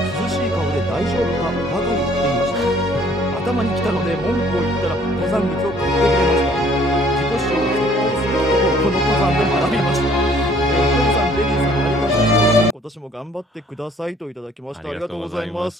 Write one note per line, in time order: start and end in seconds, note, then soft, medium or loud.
0.00 0.13 C#4 soft
0.00 0.13 F#4 soft
0.00 0.14 C#5 soft
0.11 0.85 F#1 soft
0.11 0.85 F#2 soft
0.11 0.31 A#3 soft
0.11 0.31 A#4 soft
0.11 0.94 C#5 medium
0.11 0.33 F#5 soft
0.31 0.53 C#4 soft
0.31 0.53 F#4 soft
0.31 0.55 C#5 soft
0.53 0.74 A#3 soft
0.53 0.74 A#4 soft
0.53 0.74 F#5 soft
0.73 0.94 C#4 soft
0.73 0.94 F#4 soft
0.73 0.94 C#5 soft
0.93 1.65 F1 medium
0.93 1.65 F2 soft
0.93 1.14 F4 soft
0.93 1.14 G#4 soft
0.93 1.34 A#4 medium
0.93 1.13 F5 soft
1.14 1.34 C#4 soft
1.14 1.34 F4 soft
1.14 1.34 C#5 soft
1.32 1.53 F4 soft
1.32 1.55 G#4 soft
1.32 1.73 B4 medium
1.32 1.54 F5 soft
1.54 1.75 C#4 soft
1.54 1.74 F4 soft
1.54 1.74 C#5 soft
1.71 2.45 F1 soft
1.71 2.46 F2 soft
1.71 2.54 C#5 medium
1.75 1.94 F4 soft
1.75 1.94 G#4 soft
1.75 1.93 F5 soft
1.94 2.14 C#4 soft
1.94 2.13 F4 soft
1.94 2.15 C#5 soft
2.14 2.34 F4 soft
2.14 2.34 G#4 soft
2.14 2.35 F5 soft
2.35 2.55 C#4 soft
2.35 2.55 F4 soft
2.35 2.55 C#5 soft
2.53 3.28 F#1 medium
2.53 3.28 F#2 soft
2.53 2.74 A#3 soft
2.53 2.74 F#4 soft
2.53 2.95 A#4 medium
2.53 2.74 A#4 soft
2.76 2.97 C#4 soft
2.76 2.97 A#4 soft
2.76 2.97 C#5 soft
2.97 3.18 A#3 soft
2.97 3.18 F#4 soft
2.97 3.37 G#4 medium
2.97 3.18 A#4 soft
3.18 3.38 C#4 soft
3.18 3.38 A#4 soft
3.18 3.39 C#5 soft
3.37 4.10 F#1 medium
3.37 4.09 F#2 medium
3.37 3.58 A#3 soft
3.37 4.19 F#4 medium
3.37 3.58 F#4 soft
3.37 3.58 A#4 soft
3.60 3.80 C#4 soft
3.60 3.80 A#4 soft
3.60 3.80 C#5 soft
3.80 4.00 A#3 soft
3.80 4.00 F#4 soft
3.80 4.00 A#4 soft
3.99 4.19 C#4 soft
3.99 4.19 A#4 soft
3.99 4.20 C#5 soft
4.19 4.90 F#1 medium
4.19 4.90 F#2 medium
4.19 4.38 A#3 soft
4.19 4.38 F#4 soft
4.19 5.38 A#4 medium
4.19 4.38 A#4 soft
4.38 4.59 C#4 soft
4.38 4.58 A#4 soft
4.38 4.60 C#5 soft
4.58 4.78 A#3 soft
4.58 4.79 F#4 soft
4.58 4.80 A#4 medium
4.78 4.99 C#4 soft
4.78 4.99 A#4 soft
4.78 4.99 C#5 soft
4.96 5.69 F#1 medium
4.96 5.68 F#2 medium
4.96 5.16 A#3 soft
4.96 5.16 F#4 soft
4.96 5.18 A#4 soft
5.17 5.38 C#4 soft
5.17 5.38 A#4 soft
5.17 5.39 C#5 soft
5.35 5.57 A#3 soft
5.35 5.57 F#4 medium
5.40 5.59 A#4 soft
5.56 5.77 C#4 medium
5.56 5.77 A#4 soft
5.60 5.79 C#5 soft
5.74 6.47 C#2 medium
5.74 6.47 C#3 medium
5.74 5.94 F4 soft
5.74 5.95 G#4 medium
5.74 6.52 A#4 medium
5.79 5.97 G#5 soft
5.95 6.16 C#4 soft
5.95 6.14 F4 soft
5.95 6.17 F5 soft
6.15 6.34 F4 soft
6.15 6.36 G#4 soft
6.15 6.38 G#5 soft
6.35 6.56 C#4 soft
6.35 6.51 F4 soft
6.40 6.58 F5 medium
6.52 7.25 C#2 medium
6.52 7.25 C#3 medium
6.52 6.72 F4 soft
6.52 6.73 G#4 medium
6.52 7.34 G#4 medium
6.60 6.77 G#5 soft
6.73 6.94 C#4 soft
6.73 6.93 F4 soft
6.79 6.97 F5 soft
6.94 7.13 F4 soft
6.94 7.14 G#4 soft
6.98 7.16 G#5 soft
7.14 7.34 C#4 soft
7.14 7.34 F4 soft
7.18 7.36 F5 soft
7.31 8.03 C2 medium
7.31 8.03 C3 medium
7.31 7.51 C4 medium
7.31 7.73 F#4 medium
7.31 7.51 G#4 medium
7.38 7.55 C5 soft
7.51 7.72 D#4 soft
7.51 7.72 C5 soft
7.56 7.74 D#5 soft
7.71 7.92 C4 soft
7.71 7.92 G#4 soft
7.71 8.13 G#4 medium
7.76 7.94 C5 soft
7.91 8.12 D#4 soft
7.91 8.12 C5 soft
7.91 8.13 D#5 soft
8.11 8.83 C2 medium
8.11 8.83 C3 medium
8.11 8.32 C4 soft
8.11 8.31 G#4 soft
8.11 8.91 A#4 medium
8.11 8.32 C5 medium
8.30 8.52 D#4 soft
8.30 8.51 C5 soft
8.35 8.54 D#5 soft
8.51 8.72 C4 medium
8.51 8.72 G#4 medium
8.51 8.73 C5 soft
8.71 8.92 D#4 soft
8.71 8.92 C5 medium
8.71 8.92 D#5 medium
8.91 9.63 C#2 medium
8.91 9.63 C#3 medium
8.91 9.10 F4 medium
8.91 9.31 G#4 medium
8.91 9.11 G#4 medium
8.91 9.12 G#5 medium
9.11 9.32 C#4 soft
9.11 9.30 F4 soft
9.11 9.32 F5 soft
9.30 9.51 F4 soft
9.30 9.71 F#4 medium
9.30 9.52 G#4 medium
9.30 9.53 G#5 medium
9.52 9.73 C#4 medium
9.52 9.73 F4 medium
9.52 9.72 F5 medium
9.70 10.43 C#2 medium
9.70 10.43 C#3 medium
9.70 10.51 F4 medium
9.70 9.92 F4 soft
9.70 9.91 G#5 soft
9.75 9.93 G#4 soft
9.94 10.13 C#4 soft
9.94 10.13 F4 soft
9.94 10.13 F5 soft
10.13 10.31 F4 soft
10.13 10.34 G#4 soft
10.13 10.33 G#5 soft
10.32 10.52 C#4 soft
10.32 10.51 F4 soft
10.32 10.53 F5 soft
10.49 11.22 C#2 medium
10.49 11.22 C#3 medium
10.49 10.71 F4 medium
10.49 11.69 G#4 medium
10.49 10.70 G#4 medium
10.49 10.70 G#5 medium
10.72 10.92 C#4 medium
10.72 10.91 F4 medium
10.72 10.92 F5 medium
10.92 11.11 F4 medium
10.92 11.12 G#4 soft
10.92 11.12 G#5 medium
11.12 11.32 C#4 medium
11.12 11.30 F4 medium
11.12 11.32 F5 medium
11.31 12.01 C#2 medium
11.31 12.01 C#3 medium
11.31 11.49 F4 soft
11.31 11.50 G#4 medium
11.31 11.50 G#5 soft
11.52 11.71 C#4 soft
11.52 11.71 F4 soft
11.52 11.71 F5 soft
11.71 11.90 F4 medium
11.71 11.91 G#4 medium
11.71 11.91 G#5 soft
11.90 12.11 C#4 medium
11.90 12.11 F4 medium
11.90 12.10 F5 medium
12.09 12.70 A1 medium
12.09 12.70 A2 medium
12.09 12.29 C4 medium
12.09 12.30 F4 medium
12.09 12.70 D5 loud
12.09 12.28 D#5 medium
12.29 12.50 D#4 medium
12.29 12.50 A4 soft
12.29 12.49 F5 soft
12.49 12.69 C4 medium
12.49 12.69 F4 medium
12.49 12.69 D#5 medium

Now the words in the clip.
涼しい顔で大丈夫かばかり言っていました。頭に来たので文句を言ったら登山靴を買ってくれました自己主張は絶対すべきことをこの登山で学びました、えートムさんジェリーさん成川さんユソンさん今年も頑張ってくださいといただきましたありがとうございます。